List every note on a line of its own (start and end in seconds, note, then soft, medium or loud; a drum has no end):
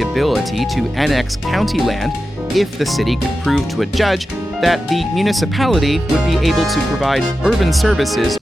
0.00 0.33 C#2 medium
0.00 0.69 F3 medium
0.00 0.70 B3 soft
0.00 0.70 D#4 medium
0.00 0.33 B5 medium
0.34 0.69 B1 medium
0.34 0.57 G5 medium
0.34 kick soft
0.34 snare medium
0.34 hi-hat pedal medium
0.34 ride medium
0.57 0.71 G#5 medium
0.57 ride medium
0.70 1.05 G#1 medium
0.70 0.91 F3 soft
0.70 0.91 B3 soft
0.70 0.91 D#4 soft
0.70 kick soft
0.70 ride medium
1.06 1.41 G1 medium
1.06 kick soft
1.06 snare medium
1.06 hi-hat pedal medium
1.06 ride medium
1.42 1.77 F1 medium
1.42 1.69 F3 medium
1.42 1.69 B3 soft
1.42 1.70 D#4 medium
1.42 1.77 B5 medium
1.42 kick soft
1.42 ride medium
1.78 2.13 G1 medium
1.78 2.01 G5 medium
1.78 kick soft
1.78 snare medium
1.78 hi-hat pedal medium
1.78 ride medium
2.01 2.13 G#5 medium
2.01 ride medium
2.14 2.49 G#1 medium
2.14 kick soft
2.14 ride medium
2.37 2.48 F3 soft
2.37 2.49 B3 soft
2.37 2.49 D#4 medium
2.50 2.85 A#1 medium
2.50 kick soft
2.50 snare medium
2.50 hi-hat pedal medium
2.50 ride medium
2.73 snare soft
2.73 ride medium
2.85 3.20 C2 medium
2.85 3.12 E3 medium
2.85 3.12 A#3 medium
2.85 3.13 C#4 medium
2.85 3.20 C6 medium
2.85 kick soft
2.85 ride medium
3.21 3.56 E2 loud
3.21 3.45 G5 medium
3.21 kick soft
3.21 snare medium
3.21 hi-hat pedal medium
3.21 ride medium
3.44 3.54 A#5 medium
3.44 ride medium
3.57 3.92 G2 medium
3.57 3.79 E3 soft
3.57 3.79 A#3 soft
3.57 3.79 C#4 soft
3.57 kick soft
3.57 ride medium
3.93 4.28 E2 loud
3.93 kick soft
3.93 snare medium
3.93 hi-hat pedal medium
3.93 ride medium
4.16 ride medium
4.29 4.49 F2 loud
4.29 4.85 G3 medium
4.29 4.85 G#3 soft
4.29 4.86 D#4 medium
4.29 kick soft
4.29 ride medium
4.50 4.65 F5 medium
4.50 muted upright bass stroke soft
4.65 4.99 A#2 medium
4.65 4.88 F#5 medium
4.65 kick soft
4.65 snare medium
4.65 hi-hat pedal medium
4.65 ride medium
4.88 5.01 G5 medium
4.88 ride medium
5.00 5.35 G#2 medium
5.00 5.36 G#5 medium
5.00 mid tom medium
5.25 mid tom medium
5.36 5.71 G2 medium
5.36 floor tom medium
5.36 hi-hat pedal medium
5.61 floor tom loud
5.73 5.94 F2 medium
5.73 6.27 F3 medium
5.73 6.27 C4 medium
5.73 6.27 D#4 medium
5.73 6.27 G#4 loud
5.73 kick medium
5.73 crash medium
5.95 muted upright bass stroke soft
5.95 kick medium
6.08 6.43 C2 loud
6.08 6.30 G#3 loud
6.08 6.30 C4 medium
6.08 6.31 D#4 medium
6.08 6.30 F4 medium
6.08 6.31 G#4 medium
6.08 6.31 C5 medium
6.08 6.31 F5 loud
6.08 snare medium
6.08 hi-hat pedal medium
6.08 ride medium
6.31 6.37 G#3 medium
6.31 6.37 C4 medium
6.31 6.39 C4 medium
6.31 6.38 D#4 medium
6.31 6.39 F4 medium
6.31 6.39 G#4 medium
6.31 6.39 D#5 medium
6.31 ride medium
6.44 6.79 G#1 medium
6.44 6.99 C3 loud
6.44 6.99 D#3 loud
6.44 6.99 G#3 loud
6.44 7.00 F4 loud
6.44 7.00 C5 loud
6.44 7.00 D#5 loud
6.44 7.00 G#5 loud
6.44 kick soft
6.44 ride medium
6.80 7.15 A#1 loud
6.80 kick soft
6.80 snare medium
6.80 hi-hat pedal medium
6.80 ride medium
7.03 ride medium
7.16 7.51 C2 medium
7.16 7.27 G#3 medium
7.16 7.27 C4 medium
7.16 7.29 D#4 medium
7.16 7.27 F4 loud
7.16 7.29 G#4 medium
7.16 7.29 C5 medium
7.16 7.29 F5 loud
7.16 kick soft
7.16 ride medium
7.39 7.45 G#3 medium
7.39 7.45 C4 medium
7.39 7.47 D#4 medium
7.39 7.45 F4 medium
7.39 7.48 G#4 medium
7.39 7.47 C5 medium
7.39 7.47 F5 medium
7.52 7.87 C#2 loud
7.52 7.73 G#3 medium
7.52 7.73 C4 medium
7.52 7.75 D#4 medium
7.52 7.73 F4 medium
7.52 7.75 G#4 medium
7.52 7.75 C5 medium
7.52 7.75 F5 loud
7.52 kick soft
7.52 snare medium
7.52 hi-hat pedal medium
7.52 ride medium
7.75 8.38 G#3 medium
7.75 8.38 C4 medium
7.75 8.38 D#4 medium
7.75 8.38 F4 medium
7.75 8.38 G#4 medium
7.75 8.38 D#5 loud
7.75 kick loud
7.75 crash medium
7.88 8.23 D#2 medium
8.09 8.38 F3 loud
8.09 8.38 C4 loud
8.09 8.38 D#4 loud
8.09 8.38 G#4 loud
8.24 8.38 F2 loud
8.24 kick soft
8.24 snare medium
8.24 hi-hat pedal medium
8.24 ride medium